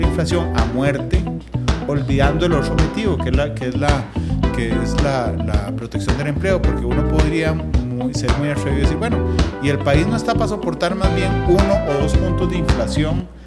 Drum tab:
CC |----------------|----------------|----------------|----------------|
HH |x-xx-xxxxxxx--ox|xxxx-xxxx-xx-xox|x-xx--xxx-xx-xox|x-xx--xxxxxx-xox|
CP |----x-------x---|----x-------x---|----x-------x---|----x-------x---|
SD |----o-------o---|----o-------o---|----o-------o---|----o-------o---|
BD |o---o---o---o---|o---o---o---o---|o---o---o---o---|o---o---o---o---|

CC |----------------|x---------------|
HH |xxxx--xxx-xx----|--xx-xxxxxxx--ox|
CP |----x-----------|----x-------x---|
SD |----o-----------|----o-------o---|
BD |o---o---o-------|o---o---o---o---|